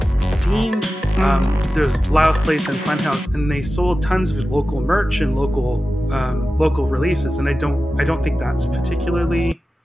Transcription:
Already playing: F#4 C#5 B5
0.02 F#1, kick, closed hi-hat
0.22 F#1, closed hi-hat
0.33 kick
0.42 closed hi-hat
0.62 closed hi-hat
0.73 cross-stick
0.83 snare, clap, closed hi-hat
1.03 G#1, cross-stick, closed hi-hat
1.23 closed hi-hat
1.43 closed hi-hat
1.64 F#1, closed hi-hat
1.84 F#1, closed hi-hat
1.95 kick, cross-stick
2.04 closed hi-hat
2.25 G#1, closed hi-hat
2.35 cross-stick
2.45 snare, closed hi-hat
2.58 snare
2.65 closed hi-hat, zap
2.72 snare
2.85 snare, closed hi-hat
2.99 snare
3.06 closed hi-hat
3.13 snare
3.26 G#1 G#3 D#4 G#4 B4, impact
3.42 D#5
3.68 B5
6.50 C#2 C#4 E4 G#4
6.65 C#5
7.10 G#5
8.12 B1 B3 C#4 F#4 C#5
8.53 B4 F#5

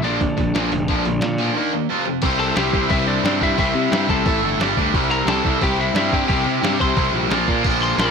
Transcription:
0.03 A#1 A#2 D3 F3 A#3 D4 D5, open hi-hat
0.21 A#1 A#2 D3 F3, kick, open hi-hat
0.37 A#1 A#2 D3 F3, kick, open hi-hat
0.55 A#1 A#2 D3 F3 A#3, snare, open hi-hat
0.72 F1 A#2 D3 F3, open hi-hat
0.88 A#1 A#2 D3 F3 A#3, kick, open hi-hat
1.05 A#1 A#2 D3 F3, open hi-hat
1.20 A#2 F3, snare, open hi-hat
1.24 D3
1.38 A#2 D3 F3 A#3, open hi-hat
1.56 D#3 A#3 D#4
1.73 D#3 A#3
1.89 F2 C3 F3 C4 F4
2.05 F2 C3 F3 C4
2.22 C2 C3 G3 C4 E4 G4 C5, kick, open hi-hat, crash
2.39 A4 A5
2.55 C2 C3 G3 C4 E4 G4 C5 G5, snare, open hi-hat
2.73 C2 C3 G3 C4 E4 G4 C5, kick
2.89 C2 C3 G3 C4 E4 G4 C5 E5, kick, open hi-hat
3.07 D4 D5
3.24 G2 C3 G3 C4 D4 E4 G4 C5 D5, snare, open hi-hat
3.41 C3 G3 C4 E4 G4 C5 E5, kick
3.58 C2 C3 G3 C4 E4 G4 C5 E5, kick, open hi-hat
3.75 C3
3.91 G2 C3 G3 C4 E4 G4 C5, snare, open hi-hat
4.09 C2 C3 G3 C4 E4 G4 A4 C5 A5, kick
4.26 A1 A2 E3 A3 E4 A4 E5, kick, open hi-hat
4.42 G1
4.60 G1 G2 D3 G3 D4 G4 D5, snare, open hi-hat
4.77 D2 G2 D3 G3 D4 G4 D5, kick
4.94 C2 C3 G3 C4 E4, kick, open hi-hat
5.11 A#4 A#5
5.26 C2 C3 G3 C4 E4 A4 A5, snare, open hi-hat
5.44 C2 C3 G3 C4 E4, kick
5.61 C2 C3 G3 C4 E4 G4 G5, kick, open hi-hat
5.80 E4 E5
5.94 G2 C3 G3 C4 E4 E5, snare, open hi-hat
6.12 C3 G3 C4 E4 G4 G5, kick
6.28 C2 C3 G3 C4 E4 G4 G5, kick, open hi-hat
6.46 C3
6.62 G2 C3 G3 C4 E4, snare, open hi-hat
6.80 C2 C3 G3 C4 E4 C5 C6, kick
6.97 C2 C3 G3 C4 E4, kick, open hi-hat
7.13 A#1
7.30 A#1 A#2 F3 A#3 F4, snare, open hi-hat
7.48 A#2 F3 A#3 F4, kick
7.64 A#1 A#2 D3 F3 A#3 F4, kick, crash
7.83 C5 C6
7.98 A#1 A#2 D3 F3 A#3 F4 A#4 A#5, snare, open hi-hat

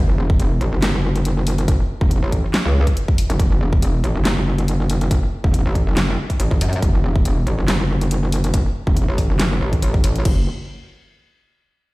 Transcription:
Already playing: F#1
0.18 E1
0.30 kick
0.40 closed hi-hat
0.61 A1, closed hi-hat
0.72 F#1
0.82 snare, clap, closed hi-hat
0.94 F#1
1.16 closed hi-hat
1.25 closed hi-hat
1.47 open hi-hat
1.58 closed hi-hat
1.68 kick, closed hi-hat
2.01 E1, kick
2.11 closed hi-hat
2.22 A1
2.32 kick, closed hi-hat
2.54 snare, clap, closed hi-hat
2.65 C#2
2.87 kick, closed hi-hat
2.97 closed hi-hat
3.08 kick
3.18 open hi-hat
3.30 F#1, closed hi-hat
3.40 F#1, kick, closed hi-hat
3.61 E1
3.73 kick
3.82 closed hi-hat
4.04 A1, closed hi-hat
4.15 F#1
4.25 snare, clap, closed hi-hat
4.37 F#1
4.58 closed hi-hat
4.68 closed hi-hat
4.90 open hi-hat
5.01 closed hi-hat
5.11 kick, closed hi-hat
5.44 E1, kick
5.54 closed hi-hat
5.66 A1
5.75 kick, closed hi-hat
5.87 F#1
5.97 snare, clap, closed hi-hat
6.30 kick, closed hi-hat
6.40 A1, closed hi-hat
6.51 kick
6.61 F#2, open hi-hat
6.73 closed hi-hat
6.82 F#1, kick, closed hi-hat
7.04 E1
7.16 kick
7.25 closed hi-hat
7.47 A1, closed hi-hat
7.58 F#1
7.68 snare, clap, closed hi-hat
7.80 F#1
8.01 closed hi-hat
8.11 closed hi-hat
8.32 open hi-hat
8.44 closed hi-hat
8.54 kick, closed hi-hat
8.87 E1, kick
8.97 closed hi-hat
9.08 A1
9.18 kick, open hi-hat
9.30 F#1
9.39 snare, clap, closed hi-hat
9.61 A1
9.73 kick, closed hi-hat
9.82 closed hi-hat
9.94 kick
10.04 A1, open hi-hat
10.16 closed hi-hat
10.25 F#1, kick, crash

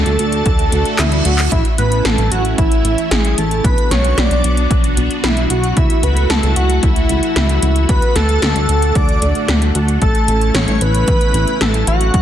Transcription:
Already playing: A3 D4 F#4 A4
0.06 D2, closed hi-hat
0.19 D2, closed hi-hat
0.32 closed hi-hat
0.46 D2, kick, closed hi-hat, reverse cymbal
0.59 closed hi-hat
0.72 D2, closed hi-hat
0.85 closed hi-hat
0.99 D2 E4, snare, clap, closed hi-hat
1.12 closed hi-hat
1.25 D2 F#4, closed hi-hat
1.38 clap, closed hi-hat
1.52 A1 C#4 E4, kick, closed hi-hat
1.65 closed hi-hat
1.78 A1 B4, closed hi-hat
1.92 closed hi-hat
2.05 A1 A4, snare, closed hi-hat
2.18 A1, closed hi-hat
2.31 A1 F#4, closed hi-hat
2.45 closed hi-hat
2.58 A1 E4, kick, closed hi-hat
2.72 closed hi-hat
2.85 A1, closed hi-hat
2.98 closed hi-hat
3.11 A1 G#4, snare, closed hi-hat
3.25 closed hi-hat
3.38 A1 A4, closed hi-hat
3.51 closed hi-hat
3.64 B1 B3 D4 F#4 B4, kick, closed hi-hat
3.78 closed hi-hat
3.91 B1 C#5, snare, closed hi-hat
4.05 closed hi-hat
4.17 B1 D5, snare, closed hi-hat
4.31 B1, closed hi-hat
4.44 B1, closed hi-hat
4.57 closed hi-hat
4.70 B1, kick, closed hi-hat
4.84 closed hi-hat
4.97 B1, closed hi-hat
5.11 closed hi-hat
5.24 B1 E4, snare, closed hi-hat
5.37 closed hi-hat
5.50 B1 F#4, closed hi-hat
5.64 closed hi-hat
5.77 C#2 A3 E4, kick, closed hi-hat
5.90 closed hi-hat
6.03 C#2 B4, closed hi-hat
6.17 closed hi-hat
6.30 C#2 A4, snare, closed hi-hat
6.43 C#2, closed hi-hat
6.56 C#2 F#4, closed hi-hat
6.70 closed hi-hat
6.83 C#2 E4, kick, closed hi-hat
6.96 closed hi-hat
7.09 C#2, closed hi-hat
7.23 closed hi-hat
7.36 C#2, snare, closed hi-hat
7.49 closed hi-hat
7.62 C#2, closed hi-hat
7.76 closed hi-hat
7.89 D2 A3 D4 B4, kick, closed hi-hat
8.02 closed hi-hat
8.16 D2 A4, snare, closed hi-hat
8.29 closed hi-hat
8.42 D2, snare, closed hi-hat
8.56 D2, closed hi-hat
8.69 D2, closed hi-hat
8.82 closed hi-hat
8.95 D2 D5, kick, closed hi-hat
9.09 closed hi-hat
9.22 D2, closed hi-hat
9.35 closed hi-hat
9.48 D2, snare, closed hi-hat
9.62 closed hi-hat
9.75 D2, closed hi-hat
9.88 closed hi-hat
10.02 A1 C#4 E4 A4, kick, closed hi-hat
10.15 closed hi-hat
10.28 A1, closed hi-hat
10.41 closed hi-hat
10.55 A1 C#5, snare, closed hi-hat
10.68 A1, closed hi-hat
10.81 A1 B4, closed hi-hat
10.94 closed hi-hat
11.08 A1, kick, closed hi-hat
11.21 closed hi-hat
11.34 A1, closed hi-hat
11.47 closed hi-hat
11.61 A1 A4, snare, closed hi-hat
11.74 closed hi-hat
11.87 A1 F#4, closed hi-hat
12.01 closed hi-hat
12.14 B1 B3 D4 F#4, kick, closed hi-hat

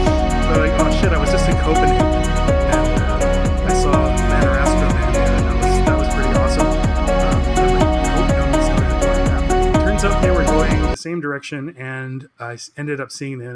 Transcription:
Already playing: D#1 D#3 F#3 A#3 C#4 F#4
0.06 D#4, kick, shaker
0.18 shaker
0.30 shaker
0.42 shaker
0.55 C#4, kick, shaker
0.67 shaker
0.79 D#4, shaker
0.91 shaker
1.03 kick, shaker
1.15 shaker
1.27 C#4, shaker
1.39 shaker
1.51 kick, shaker
1.63 shaker
1.75 F#4, shaker
1.87 shaker
1.99 D#1 F#3 G#3 B3 D#4, kick, shaker
2.12 shaker
2.24 shaker
2.36 shaker
2.48 C#4, kick, shaker
2.61 shaker
2.72 D#4, shaker
2.85 shaker
2.97 kick, shaker
3.09 shaker
3.21 C#4, shaker
3.33 shaker
3.45 kick, shaker
3.57 shaker
3.69 F#4, shaker
3.81 shaker
3.93 F#1 C#3 A#3 D#4 F4 F#4, kick, shaker
4.05 shaker
4.17 shaker
4.30 shaker
4.42 C#4, kick, shaker
4.54 shaker
4.66 D#4, shaker
4.78 shaker
4.90 kick, shaker
5.02 shaker
5.14 C#4, shaker
5.26 shaker
5.38 kick, shaker
5.50 shaker
5.62 F#4, shaker
5.74 shaker
5.87 D#1 D#3 F#3 C#4 D#4, kick, shaker
5.99 shaker
6.11 shaker
6.23 shaker
6.35 C#4, kick, shaker
6.47 shaker
6.59 D#4, shaker
6.71 shaker
6.84 kick, shaker
6.96 shaker
7.07 C#4, shaker
7.20 shaker
7.32 kick, shaker
7.44 shaker
7.56 F#4, shaker
7.68 shaker
7.80 D#4, kick, shaker
7.93 shaker
8.05 shaker
8.17 shaker
8.29 C#4, kick, shaker
8.41 shaker
8.53 D#4, shaker
8.66 shaker
8.78 kick, shaker
8.90 shaker
9.02 C#4, shaker
9.14 shaker
9.26 kick, shaker
9.38 shaker
9.50 F#4, shaker
9.63 shaker
9.74 D#1 G#3 B3 D#4 F#4, kick, shaker
9.87 shaker
9.99 shaker
10.11 shaker
10.23 C#4, kick, shaker
10.35 shaker
10.47 D#4, shaker
10.59 shaker
10.71 kick, shaker
10.83 shaker

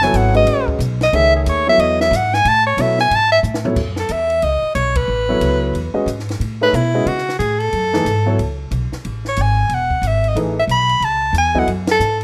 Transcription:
Already playing: F#1
0.02 F#3 B3 E4 A4 C#5 G#5, snare
0.13 G#1 F#5, hi-hat pedal, ride
0.34 G#3 C#4 F#4 B4 D#5, ride
0.45 A1, ride
0.68 kick
0.79 B1, hi-hat pedal, ride
1.01 D#5, snare, ride
1.13 C#2 D#3 A3 G#4 C#5 E5, ride
1.36 G#4
1.46 D#2 C#5, hi-hat pedal, ride
1.67 F#3 B3 E4 A4 C#5 E5
1.78 E2 D#5, ride
2.01 E5, snare
2.11 G#2, hi-hat pedal, ride
2.16 F#5
2.33 G#5, snare
2.45 A2 A5, ride
2.66 C#5
2.77 B2 F#3 B3 E4 A4 C#5, hi-hat pedal, ride
2.81 E5
2.99 G#5, snare
3.11 G#2, ride
3.15 A5
3.32 E5
3.43 A2, hi-hat pedal
3.54 snare
3.65 F#3 B3 E4 A4 C#5, floor tom
3.76 F#2, kick, crash
3.96 A4, snare
4.09 E2 E5, hi-hat pedal, ride
4.30 ride
4.42 C#2 D#5, ride
4.62 muted upright bass stroke
4.75 B1 C#5, hi-hat pedal, ride
4.95 B4, kick, ride
5.08 A1
5.29 F#3 B3 E4 A4 C#5
5.40 C#2, hi-hat pedal, ride
5.73 E2, ride
5.94 G#3 C#4 F#4 B4 D#5, muted upright bass stroke
6.06 G#2, hi-hat pedal, ride
6.19 snare
6.29 snare, ride
6.40 A2, ride
6.61 A3 D#4 G#4 B4 C#5 E5
6.73 B2 E4, hi-hat pedal, ride
6.94 G#3 C#4 F#4 B4 D#5
7.06 C#3 F#4, ride
7.18 snare
7.29 snare
7.39 A2 G#4, hi-hat pedal, ride
7.60 A4, ride
7.73 F#2, ride
7.93 E3 A3 D#4 G#4 B4, snare
8.05 G#2, hi-hat pedal, ride
8.26 F#3 B3 E4 A4 C#5
8.39 C#2, ride
8.71 B1, hi-hat pedal, ride
8.92 muted upright bass stroke, snare
9.05 A1, ride
9.25 C#5, snare
9.37 G#1, hi-hat pedal, ride
9.42 G#5
9.69 E1, ride
9.74 F#5
9.90 kick
10.02 G#1, hi-hat pedal, ride
10.07 E5
10.24 ride
10.29 D#5
10.35 A1 E3 A3 D#4 G#4 B4, ride
10.59 E5
10.67 B1 B5, hi-hat pedal, ride
10.89 ride
11.00 C#2, ride
11.05 A5
11.33 E2, hi-hat pedal, ride
11.38 G#5
11.54 F#3 B3 E4 A4 D#5, kick
11.59 F#5
11.67 F#2, ride
11.87 snare, ride
11.91 A4
12.00 G#2, hi-hat pedal
12.21 ride

